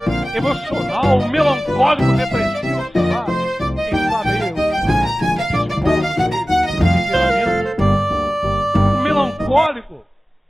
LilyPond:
<<
  \new Staff \with { instrumentName = "Bandoneon" } { \time 3/4 \key bes \major \tempo 4 = 187 f''8 g''8 f''8. ees''16 f''8 d''8 | f''8 ees''8 d''4 b'8 c''8 | e''8 f''8 e''8. d''16 e''8 c''8 | ees''32 d''32 ees''16 d''8 c''4 d''8 ees''8 |
g''8 a''8 g''8 f''8 ees''8 g''8 | aes''8 bes''8 aes''8 f''8 d''8 d''8 | ees''8 f''8 ges''8 bes''8 ges''8 ees''8 | f''2~ f''8 c''8 |
\key g \minor d''2.~ | d''2 ees''8 f''8 | }
  \new Staff \with { instrumentName = "Violin section" } { \time 3/4 \key bes \major f''8 g''8 f''8. ees''16 f''8 d''8 | f''8 ees''8 d''4 b'8 c''8 | e''8 f''8 e''8. d''16 e''8 c''8 | ees''32 d''32 ees''16 d''8 c''4 d''8 ees''8 |
g''8 a''8 g''8 f''8 ees''8 g''8 | aes''8 bes''8 aes''8 f''8 d''8 d''8 | ees''8 f''8 ges''8 bes''8 ges''8 ees''8 | f''2~ f''8 r8 |
\key g \minor r2. | r2. | }
  \new Staff \with { instrumentName = "Clarinet" } { \time 3/4 \key bes \major r2. | r2. | r2. | r2. |
r2. | r2. | r2. | r4 c''8 bes'8 a'4 |
\key g \minor r2. | r2. | }
  \new Staff \with { instrumentName = "Grand piano" } { \clef bass \time 3/4 \key bes \major <bes,, bes, d bes c' f'>8 r8 <f,, f, d bes c' f'>8 r8 <bes,, bes, d bes c' f'>8 r8 | <g,, g, d g b f'>8 r8 <d, d g b f'>8 r8 <g,, g, d g b f'>8 r8 | <c, c e g c' g'>8 r8 <g,, g, e g c' g'>8 r8 <c, c e g c' g'>8 r8 | <f, d f bes f'>8 r8 <f, c f a f'>8 r8 <c, c f a f'>8 r8 |
<ees, ees g bes g'>8 r8 <bes,, bes, ees g bes g'>8 r8 <ees, ees g bes g'>8 r32 g,,32 aes,,32 a,,32 | <bes,, bes, d aes bes f'>8 r8 <f,, f, d aes bes f'>8 r8 <bes,, bes, d aes bes f'>8 r32 c,32 des,32 d,32 | <ees, ees ges bes ges'>8 r8 <bes,, bes, ees ges bes ges'>8 r8 <ees, ees ges bes ges'>8 r32 d,32 ees,32 e,32 | <f, c f g a f'>8 r8 <c, c g a f'>8 r8 <f, c f g a f'>8 r8 |
\key g \minor <g,, g, d g bes g'>8 r8 <d, d g bes g'>8 r8 <g,, g, d g bes g'>8 r8 | <g,, g, ees g bes g'>8 r8 <g,, g, ees g bes g'>8 r8 <g,, g, ees g bes g'>8 r8 | }
  \new Staff \with { instrumentName = "Upright bass" } { \clef bass \time 3/4 \key bes \major bes,,16. r8 r32 f,,16. r8 r32 bes,,16. r8 r32 | g,,16. r8 r32 d,16. r8 r32 g,,16. r8 r32 | c,16. r8 r32 g,,16. r8 r32 c,16. r8 r32 | f,16. r8 r32 f,16. r8 r32 c,16. r8 r32 |
ees,16. r8 r32 bes,,16. r8 r32 ees,16. r16 g,,32 aes,,32 a,,32 | bes,,16. r8 r32 f,,16. r8 r32 bes,,16. r16 c,32 des,32 d,32 | ees,16. r8 r32 bes,,16. r8 r32 ees,16. r16 d,32 ees,32 e,32 | f,16. r8 r32 c,16. r8 r32 f,16. r8 r32 |
\key g \minor g,,16. r8 r32 d,16. r8 r32 g,,16. r8 r32 | g,,16. r8 r32 g,,16. r8 r32 g,,16. r8 r32 | }
>>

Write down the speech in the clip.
emocional, melancólico, depressivo, sei lá. Quem sabe aí os psicólogos aí, temperamento. O melancólico.